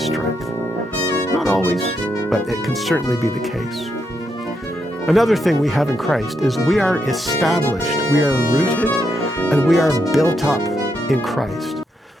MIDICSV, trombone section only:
0, 0, Header, 1, 2, 480
1, 0, Start_track
1, 0, Key_signature, -6, "minor"
1, 0, Tempo, 351288
1, 1265, Time_signature, 6, 3, 24, 8
1, 16167, End_track
2, 0, Start_track
2, 0, Title_t, "Trombone section"
2, 0, Program_c, 0, 61
2, 300, Note_on_c, 0, 54, 81
2, 303, Note_on_c, 0, 58, 81
2, 385, Note_off_c, 0, 54, 0
2, 387, Note_off_c, 0, 58, 0
2, 1017, Note_on_c, 0, 58, 82
2, 1025, Note_on_c, 0, 54, 77
2, 1103, Note_off_c, 0, 58, 0
2, 1109, Note_off_c, 0, 54, 0
2, 1744, Note_on_c, 0, 54, 78
2, 1744, Note_on_c, 0, 58, 80
2, 1828, Note_off_c, 0, 54, 0
2, 1828, Note_off_c, 0, 58, 0
2, 2461, Note_on_c, 0, 54, 72
2, 2465, Note_on_c, 0, 58, 71
2, 2546, Note_off_c, 0, 54, 0
2, 2549, Note_off_c, 0, 58, 0
2, 3178, Note_on_c, 0, 53, 66
2, 3180, Note_on_c, 0, 59, 65
2, 3265, Note_off_c, 0, 53, 0
2, 3266, Note_off_c, 0, 59, 0
2, 3893, Note_on_c, 0, 53, 54
2, 3898, Note_on_c, 0, 59, 57
2, 3982, Note_off_c, 0, 53, 0
2, 3985, Note_off_c, 0, 59, 0
2, 4622, Note_on_c, 0, 63, 55
2, 4626, Note_on_c, 0, 54, 56
2, 4708, Note_off_c, 0, 63, 0
2, 4710, Note_off_c, 0, 54, 0
2, 5350, Note_on_c, 0, 54, 53
2, 5362, Note_on_c, 0, 63, 53
2, 5433, Note_off_c, 0, 54, 0
2, 5444, Note_off_c, 0, 63, 0
2, 6062, Note_on_c, 0, 53, 54
2, 6067, Note_on_c, 0, 62, 53
2, 6148, Note_off_c, 0, 53, 0
2, 6151, Note_off_c, 0, 62, 0
2, 6807, Note_on_c, 0, 62, 51
2, 6808, Note_on_c, 0, 53, 51
2, 6889, Note_off_c, 0, 62, 0
2, 6890, Note_off_c, 0, 53, 0
2, 7524, Note_on_c, 0, 58, 61
2, 7525, Note_on_c, 0, 54, 59
2, 7606, Note_off_c, 0, 58, 0
2, 7607, Note_off_c, 0, 54, 0
2, 8225, Note_on_c, 0, 54, 61
2, 8227, Note_on_c, 0, 58, 59
2, 8310, Note_off_c, 0, 54, 0
2, 8312, Note_off_c, 0, 58, 0
2, 8956, Note_on_c, 0, 54, 69
2, 8962, Note_on_c, 0, 58, 68
2, 9038, Note_off_c, 0, 54, 0
2, 9044, Note_off_c, 0, 58, 0
2, 9666, Note_on_c, 0, 58, 69
2, 9667, Note_on_c, 0, 54, 72
2, 9751, Note_off_c, 0, 58, 0
2, 9752, Note_off_c, 0, 54, 0
2, 10403, Note_on_c, 0, 56, 80
2, 10405, Note_on_c, 0, 58, 79
2, 10485, Note_off_c, 0, 56, 0
2, 10487, Note_off_c, 0, 58, 0
2, 11098, Note_on_c, 0, 58, 79
2, 11100, Note_on_c, 0, 56, 84
2, 11186, Note_off_c, 0, 58, 0
2, 11187, Note_off_c, 0, 56, 0
2, 11828, Note_on_c, 0, 58, 80
2, 11829, Note_on_c, 0, 54, 81
2, 11912, Note_off_c, 0, 58, 0
2, 11913, Note_off_c, 0, 54, 0
2, 12550, Note_on_c, 0, 54, 83
2, 12555, Note_on_c, 0, 58, 83
2, 12633, Note_off_c, 0, 54, 0
2, 12637, Note_off_c, 0, 58, 0
2, 13289, Note_on_c, 0, 51, 79
2, 13294, Note_on_c, 0, 58, 76
2, 13370, Note_off_c, 0, 51, 0
2, 13376, Note_off_c, 0, 58, 0
2, 14006, Note_on_c, 0, 58, 68
2, 14009, Note_on_c, 0, 51, 69
2, 14088, Note_off_c, 0, 58, 0
2, 14091, Note_off_c, 0, 51, 0
2, 14702, Note_on_c, 0, 59, 64
2, 14716, Note_on_c, 0, 53, 60
2, 14788, Note_off_c, 0, 59, 0
2, 14798, Note_off_c, 0, 53, 0
2, 15432, Note_on_c, 0, 56, 49
2, 15433, Note_on_c, 0, 58, 51
2, 15514, Note_off_c, 0, 56, 0
2, 15515, Note_off_c, 0, 58, 0
2, 16167, End_track
0, 0, End_of_file